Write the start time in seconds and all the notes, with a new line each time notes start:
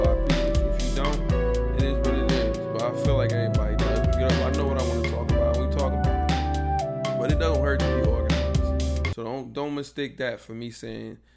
Already playing: D3 E3 G3 D4 E4 F#4 G4 C5 D5
0.04 E1, kick
0.24 C#5
0.30 D5, snare, closed hi-hat
0.55 E1, kick, closed hi-hat
0.80 closed hi-hat, open hi-hat
0.96 closed hi-hat
1.05 cross-stick
1.13 closed hi-hat
1.28 A1 A2 C#3 E3 G3 B3 F#4 G4 B4 C#5, kick, closed hi-hat
1.55 closed hi-hat
1.79 A1 C#5, kick, closed hi-hat
2.03 A2 E3 B3 F#4 G4 C#5, closed hi-hat
2.29 snare, closed hi-hat
2.54 closed hi-hat
2.79 closed hi-hat
3.05 A2, kick, closed hi-hat
3.30 E5, closed hi-hat
3.54 A1, kick, closed hi-hat
3.78 A2 E3 B3 F#4 G4 C#5, snare, closed hi-hat
3.96 closed hi-hat
4.04 D#2 E5, kick
4.13 closed hi-hat
4.28 D#3 A#3 F4 G4 C#5, snare, closed hi-hat
4.54 closed hi-hat
4.79 open hi-hat
5.04 cross-stick
5.28 D2 C3 D3 C4 D4 E4 G4 D5, kick, closed hi-hat
5.54 closed hi-hat
5.79 F#5, closed hi-hat
6.03 D2 D3 C4 E4 G4 D5, kick, closed hi-hat
6.29 G5, snare, closed hi-hat
6.54 closed hi-hat
6.79 E5, closed hi-hat
7.05 cross-stick, closed hi-hat
7.29 D2 C4 D5, kick, closed hi-hat
7.55 closed hi-hat
7.78 D3 C4 E4 F#4 C5 D5, snare, closed hi-hat
7.88 G4
8.04 D2, kick
8.30 D5, snare, closed hi-hat
8.55 D2, kick, closed hi-hat
8.80 closed hi-hat, open hi-hat
8.96 closed hi-hat
9.05 F#2, cross-stick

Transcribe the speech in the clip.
I appreciate you. If you don't, it is what it is. But I feel like everybody does. We get up. I know what I want to talk about, and we talk about it. But it doesn't hurt to be organized. So don't don't mistake that for me saying